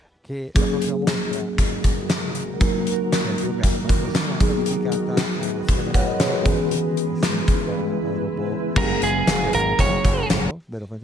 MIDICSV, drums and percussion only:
0, 0, Header, 1, 2, 480
1, 0, Start_track
1, 0, Tempo, 512821
1, 522, Time_signature, 4, 2, 24, 8
1, 9836, End_track
2, 0, Start_track
2, 0, Title_t, "Drums"
2, 522, Note_on_c, 9, 36, 93
2, 522, Note_on_c, 9, 42, 79
2, 615, Note_off_c, 9, 36, 0
2, 616, Note_off_c, 9, 42, 0
2, 764, Note_on_c, 9, 42, 71
2, 858, Note_off_c, 9, 42, 0
2, 1003, Note_on_c, 9, 38, 102
2, 1005, Note_on_c, 9, 42, 80
2, 1096, Note_off_c, 9, 38, 0
2, 1099, Note_off_c, 9, 42, 0
2, 1244, Note_on_c, 9, 42, 59
2, 1338, Note_off_c, 9, 42, 0
2, 1481, Note_on_c, 9, 36, 77
2, 1484, Note_on_c, 9, 42, 79
2, 1575, Note_off_c, 9, 36, 0
2, 1578, Note_off_c, 9, 42, 0
2, 1724, Note_on_c, 9, 36, 73
2, 1725, Note_on_c, 9, 42, 57
2, 1817, Note_off_c, 9, 36, 0
2, 1818, Note_off_c, 9, 42, 0
2, 1961, Note_on_c, 9, 42, 71
2, 1963, Note_on_c, 9, 38, 101
2, 2055, Note_off_c, 9, 42, 0
2, 2056, Note_off_c, 9, 38, 0
2, 2200, Note_on_c, 9, 42, 60
2, 2294, Note_off_c, 9, 42, 0
2, 2440, Note_on_c, 9, 42, 79
2, 2442, Note_on_c, 9, 36, 102
2, 2534, Note_off_c, 9, 42, 0
2, 2536, Note_off_c, 9, 36, 0
2, 2684, Note_on_c, 9, 42, 76
2, 2778, Note_off_c, 9, 42, 0
2, 2925, Note_on_c, 9, 38, 98
2, 2927, Note_on_c, 9, 42, 78
2, 3018, Note_off_c, 9, 38, 0
2, 3020, Note_off_c, 9, 42, 0
2, 3164, Note_on_c, 9, 42, 57
2, 3258, Note_off_c, 9, 42, 0
2, 3402, Note_on_c, 9, 36, 75
2, 3402, Note_on_c, 9, 42, 79
2, 3496, Note_off_c, 9, 36, 0
2, 3496, Note_off_c, 9, 42, 0
2, 3644, Note_on_c, 9, 36, 73
2, 3645, Note_on_c, 9, 42, 56
2, 3738, Note_off_c, 9, 36, 0
2, 3738, Note_off_c, 9, 42, 0
2, 3881, Note_on_c, 9, 42, 71
2, 3883, Note_on_c, 9, 38, 98
2, 3975, Note_off_c, 9, 42, 0
2, 3976, Note_off_c, 9, 38, 0
2, 4122, Note_on_c, 9, 42, 62
2, 4123, Note_on_c, 9, 36, 96
2, 4216, Note_off_c, 9, 36, 0
2, 4216, Note_off_c, 9, 42, 0
2, 4362, Note_on_c, 9, 42, 77
2, 4455, Note_off_c, 9, 42, 0
2, 4603, Note_on_c, 9, 42, 74
2, 4696, Note_off_c, 9, 42, 0
2, 4842, Note_on_c, 9, 38, 100
2, 4844, Note_on_c, 9, 42, 83
2, 4935, Note_off_c, 9, 38, 0
2, 4938, Note_off_c, 9, 42, 0
2, 5081, Note_on_c, 9, 42, 60
2, 5175, Note_off_c, 9, 42, 0
2, 5322, Note_on_c, 9, 36, 78
2, 5322, Note_on_c, 9, 42, 77
2, 5415, Note_off_c, 9, 36, 0
2, 5415, Note_off_c, 9, 42, 0
2, 5563, Note_on_c, 9, 36, 77
2, 5563, Note_on_c, 9, 42, 60
2, 5656, Note_off_c, 9, 42, 0
2, 5657, Note_off_c, 9, 36, 0
2, 5801, Note_on_c, 9, 42, 76
2, 5802, Note_on_c, 9, 38, 100
2, 5895, Note_off_c, 9, 42, 0
2, 5896, Note_off_c, 9, 38, 0
2, 6042, Note_on_c, 9, 42, 59
2, 6043, Note_on_c, 9, 36, 93
2, 6136, Note_off_c, 9, 42, 0
2, 6137, Note_off_c, 9, 36, 0
2, 6283, Note_on_c, 9, 42, 78
2, 6377, Note_off_c, 9, 42, 0
2, 6526, Note_on_c, 9, 42, 75
2, 6620, Note_off_c, 9, 42, 0
2, 6764, Note_on_c, 9, 38, 101
2, 6766, Note_on_c, 9, 42, 87
2, 6858, Note_off_c, 9, 38, 0
2, 6860, Note_off_c, 9, 42, 0
2, 7000, Note_on_c, 9, 36, 81
2, 7003, Note_on_c, 9, 42, 61
2, 7094, Note_off_c, 9, 36, 0
2, 7096, Note_off_c, 9, 42, 0
2, 8200, Note_on_c, 9, 49, 80
2, 8201, Note_on_c, 9, 36, 100
2, 8294, Note_off_c, 9, 49, 0
2, 8295, Note_off_c, 9, 36, 0
2, 8442, Note_on_c, 9, 42, 75
2, 8536, Note_off_c, 9, 42, 0
2, 8680, Note_on_c, 9, 38, 99
2, 8683, Note_on_c, 9, 42, 83
2, 8774, Note_off_c, 9, 38, 0
2, 8776, Note_off_c, 9, 42, 0
2, 8921, Note_on_c, 9, 42, 61
2, 9015, Note_off_c, 9, 42, 0
2, 9161, Note_on_c, 9, 36, 75
2, 9163, Note_on_c, 9, 42, 84
2, 9255, Note_off_c, 9, 36, 0
2, 9257, Note_off_c, 9, 42, 0
2, 9403, Note_on_c, 9, 36, 80
2, 9404, Note_on_c, 9, 42, 58
2, 9496, Note_off_c, 9, 36, 0
2, 9497, Note_off_c, 9, 42, 0
2, 9640, Note_on_c, 9, 42, 80
2, 9641, Note_on_c, 9, 38, 101
2, 9734, Note_off_c, 9, 42, 0
2, 9735, Note_off_c, 9, 38, 0
2, 9836, End_track
0, 0, End_of_file